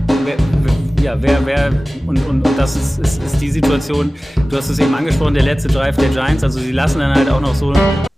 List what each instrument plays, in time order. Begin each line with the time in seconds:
0.08 snare, closed hi-hat
0.24 snare
0.39 fingered electric bass A1, kick, snare, closed hi-hat
0.53 fingered electric bass G1, kick
0.68 fingered electric bass A1, kick, closed hi-hat
0.98 kick, closed hi-hat
1.13 fingered electric bass C#2
1.27 fingered electric bass C#2, snare, closed hi-hat
1.57 fingered electric bass A2, kick, closed hi-hat
1.71 kick
1.86 muted fingered electric bass stroke, closed hi-hat
2.01 fingered electric bass E2
2.16 kick, snare, closed hi-hat
2.31 fingered electric bass C#2
2.44 snare, closed hi-hat
2.60 kick, snare
2.75 fingered electric bass C#2, snare, closed hi-hat
2.90 fingered electric bass F#1
3.04 fingered electric bass E1, kick, closed hi-hat
3.19 snare
3.34 kick, closed hi-hat
3.49 fingered electric bass A1
3.63 fingered electric bass A1, snare, closed hi-hat
3.93 fingered electric bass E2, closed hi-hat
4.22 muted fingered electric bass stroke, closed hi-hat
4.37 fingered electric bass B1, kick
4.52 snare, closed hi-hat
4.66 fingered electric bass A1
4.80 snare, closed hi-hat
4.95 snare
5.10 fingered electric bass A1, kick, snare, closed hi-hat
5.25 fingered electric bass G1, kick
5.39 fingered electric bass A1, kick, closed hi-hat
5.69 kick, closed hi-hat
5.84 fingered electric bass C#2
5.98 fingered electric bass C#2, snare, closed hi-hat
6.28 fingered electric bass A2, kick, closed hi-hat
6.43 kick
6.57 muted fingered electric bass stroke, closed hi-hat
6.73 fingered electric bass E2
6.87 kick, snare, closed hi-hat
7.03 fingered electric bass C#2
7.15 snare, closed hi-hat
7.30 kick, snare
7.45 fingered electric bass C#2, snare, closed hi-hat
7.62 fingered electric bass F#1
7.75 fingered electric bass E1, alto saxophone G3, clean electric guitar A3 G4 A4 D5, kick, closed hi-hat
7.89 muted clean electric guitar stroke, snare
8.04 clean electric guitar G3, closed hi-hat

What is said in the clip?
Wer, ja, wer, wer, und, und, und das ist, ist, ist die Situation, du hast es eben angesprochen, der letzte Drive der Giants, also sie lassen dann halt auch noch so